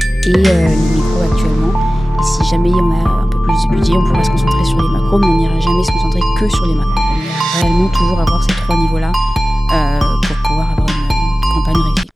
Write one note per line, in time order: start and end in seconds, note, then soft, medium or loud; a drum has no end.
0.00 0.14 D1 loud
0.00 0.39 E3 medium
0.00 0.40 A3 medium
0.00 0.41 G4 medium
0.00 0.43 C5 medium
0.00 0.42 A6 medium
0.00 closed hi-hat medium
0.13 0.33 F1 loud
0.23 closed hi-hat medium
0.34 0.65 D2 loud
0.34 cross-stick loud
0.43 0.66 E3 medium
0.43 0.64 A3 soft
0.43 0.67 G4 soft
0.43 0.64 C7 medium
0.43 snare medium
0.43 clap medium
0.43 open hi-hat medium
0.47 0.68 A4 medium
0.63 1.11 D1 loud
0.63 3.65 D3 medium
0.63 3.66 A3 medium
0.63 0.98 A5 medium
0.63 downlifter medium
0.68 3.68 F4 medium
0.68 3.69 A4 medium
1.00 1.30 C6 medium
1.10 1.23 C1 loud
1.21 1.31 D1 medium
1.31 2.36 D1 loud
1.31 1.72 D6 medium
1.75 2.16 A5 medium
2.18 2.37 C6 medium
2.40 3.03 D1 loud
2.40 2.72 A5 loud
2.73 3.04 C6 medium
3.05 3.79 D1 loud
3.05 3.46 D6 medium
3.49 3.90 A5 medium
3.69 4.13 D3 soft
3.69 4.14 A3 soft
3.69 4.15 F4 soft
3.73 4.15 G4 medium
3.82 4.13 D1 loud
3.92 4.11 C6 medium
4.10 7.56 C3 medium
4.10 7.57 G3 medium
4.14 4.49 D1 loud
4.14 7.59 E4 medium
4.14 7.60 A4 medium
4.14 4.46 A5 medium
4.47 4.65 A1 loud
4.47 4.77 C6 medium
4.63 4.79 D1 loud
4.79 5.84 D1 loud
4.79 5.20 D6 medium
5.23 5.64 A5 medium
5.67 5.85 C6 medium
5.88 6.51 D1 loud
5.88 6.19 A5 medium
6.21 6.51 C6 medium
6.53 6.98 D1 loud
6.53 6.94 D6 medium
6.75 reverse cymbal medium
6.97 7.17 F1 medium
6.97 7.38 A5 medium
7.40 7.59 C6 medium
7.62 8.07 D1 loud
7.62 7.93 A5 medium
7.62 impact medium
7.95 8.25 C6 medium
8.05 8.19 C1 loud
8.17 8.27 D1 loud
8.27 9.32 D1 loud
8.27 8.68 D6 medium
8.49 snare loud
8.49 clap medium
8.71 9.12 A5 medium
9.14 9.33 C6 medium
9.36 9.99 D1 loud
9.36 9.67 A5 loud
9.69 9.99 C6 medium
10.01 10.75 D1 loud
10.01 10.42 D6 medium
10.23 snare loud
10.23 clap medium
10.45 10.85 A5 medium
10.78 11.09 D1 loud
10.88 11.07 C6 medium
10.88 snare medium
10.88 clap medium
11.10 11.45 D1 loud
11.10 11.41 A5 medium
11.43 11.61 A1 loud
11.43 11.73 C6 medium
11.59 11.74 D1 loud
11.75 12.03 D1 loud
11.75 12.03 D6 medium
11.97 snare loud
11.97 clap medium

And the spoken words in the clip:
et euh, les micros actuellement. Et si jamais on a un peu plus de budget, on pourra se concentrer sur les macros, mais on n'ira jamais se concentrer que sur les macros. On ira réellement toujours avoir ces trois niveaux-là euh, pour pouvoir avoir une, campagne réussie.